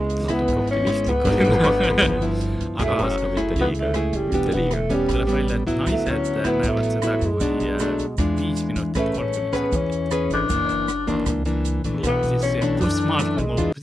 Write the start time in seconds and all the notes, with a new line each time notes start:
Already playing: C#2 C#3 G#3 B3 E4
0.10 closed hi-hat
0.28 G#3 B3 E4, kick, cross-stick, closed hi-hat
0.33 B3
0.48 G#1 G#2, kick, closed hi-hat
0.67 C#4, closed hi-hat
0.87 G#3 B3 E4, cross-stick, closed hi-hat
1.06 C#2 B3, kick, closed hi-hat
1.24 G#1 G#2 F#3 B3 D4, kick, closed hi-hat
1.44 G#1, closed hi-hat
1.63 F#3 B3 D4, cross-stick, closed hi-hat
1.83 kick, closed hi-hat
2.02 G1 G2 F3 B3 E4, kick, cross-stick, closed hi-hat
2.21 F3 B3 E4, closed hi-hat
2.41 closed hi-hat
2.60 G1, kick, closed hi-hat
2.79 F#1 F#3 A3 E4 G#4, kick, cross-stick, closed hi-hat
2.99 F#1 C#4, closed hi-hat
3.18 closed hi-hat
3.37 A3 E4 G#4, kick, cross-stick, closed hi-hat
3.56 C#2 C#3, kick, closed hi-hat
3.61 B3
3.74 closed hi-hat
3.79 A3
3.94 A3 E4 G#4, cross-stick, closed hi-hat
4.13 F#1 G3, kick, closed hi-hat
4.32 E1 E3 B3 D4 G4, kick, closed hi-hat
4.51 E1 B3, closed hi-hat
4.71 A3, cross-stick, closed hi-hat
4.90 G3 B3 C#4, kick, closed hi-hat
4.94 G3
5.08 A1 A2, kick, cross-stick, closed hi-hat
5.27 G3 B3 C#4, closed hi-hat
5.48 closed hi-hat
5.67 A1 F#3 B3 E4, kick, closed hi-hat
5.87 D2 D3, kick, cross-stick, closed hi-hat, shaker
5.91 A3
6.06 D2 C#4, closed hi-hat, shaker
6.25 closed hi-hat, shaker
6.44 F#3 B3 E4, kick, cross-stick, closed hi-hat, shaker
6.63 A1 A2, kick, closed hi-hat, shaker
6.68 A3
6.83 closed hi-hat, shaker
7.02 F#3 B3 E4, cross-stick, closed hi-hat, shaker
7.21 F#2, kick, closed hi-hat, shaker
7.26 G#3
7.40 B1 B2 F#3 D4, kick, closed hi-hat, shaker
7.60 B1, closed hi-hat, shaker
7.79 F#3 A3 D4, cross-stick, closed hi-hat, shaker
7.99 kick, closed hi-hat, shaker
8.17 E2 E3 G#3 D4 F4, kick, cross-stick, closed hi-hat, shaker
8.37 closed hi-hat, shaker
8.57 closed hi-hat, shaker
8.76 E2, kick, closed hi-hat, shaker
8.95 A1 A3 C#4 G#4 B4, kick, cross-stick, closed hi-hat, shaker
9.14 A1 C#4, closed hi-hat, shaker
9.33 closed hi-hat, shaker
9.53 B3 C#4 G#4 B4, kick, cross-stick, closed hi-hat, shaker
9.72 E2 E3 C#4, kick, closed hi-hat, shaker
9.92 closed hi-hat, shaker
10.11 C#4 G#4 B4, cross-stick, closed hi-hat, shaker
10.30 G#1 D4, kick, closed hi-hat, shaker
10.49 F#1 F#2 E3 A#3 D4, kick, closed hi-hat, shaker
10.69 F#1, closed hi-hat, shaker
10.88 cross-stick, closed hi-hat, shaker
11.07 E3 A#3 D4, kick, closed hi-hat, shaker
11.26 C#2, kick, cross-stick, closed hi-hat, shaker
11.45 E3 A#3 D4, closed hi-hat, shaker
11.65 closed hi-hat, shaker
11.84 A#1 E3 A3 D4, kick, closed hi-hat, shaker
12.03 B1 B2 B3, kick, cross-stick, closed hi-hat, shaker
12.23 B1, closed hi-hat, shaker
12.42 C#4, closed hi-hat, shaker
12.61 E3 A3 D4, kick, cross-stick, closed hi-hat, shaker
12.80 F#2 D4, kick, closed hi-hat, shaker
12.99 closed hi-hat, shaker
13.19 E3 A3 D4, cross-stick, closed hi-hat, shaker
13.38 B1 G#3, kick, closed hi-hat, shaker
13.57 E2 E3 G#3 D4 F4, kick, closed hi-hat, shaker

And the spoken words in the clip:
natuke optimistlik oli mu pakkumine Aga- samas ka mitte liiga, mitte liiga. tuleb välja, et naised äh, näevad seda kui äh, viis minutit kolmkümmend sekundit. nii et et siis kust maalt nagu,